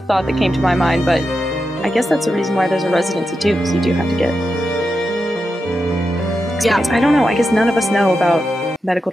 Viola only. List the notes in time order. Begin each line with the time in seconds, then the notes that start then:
0.13 C3
0.41 D#3
0.69 G3
0.96 D#3
1.24 C3
1.52 D#3
1.79 G3
2.06 D#3
2.32 C3
2.59 D#3
2.86 G3
3.14 D#3
3.41 D3
3.69 F3
3.97 G#3
4.26 F3
4.53 D3
4.81 F3
5.08 G#3
5.35 F3
5.63 D3
5.91 F3
6.20 G3
6.47 B3
6.74 C3
7.02 D#3
7.29 G3
7.56 C4
7.82 G3
8.08 D#3
8.34 C3
8.62 D#3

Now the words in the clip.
thought that came to my mind, but I guess that's the reason why there's a residency too, because you do have to get. Experience. Yeah, I don't know. I guess none of us know about medical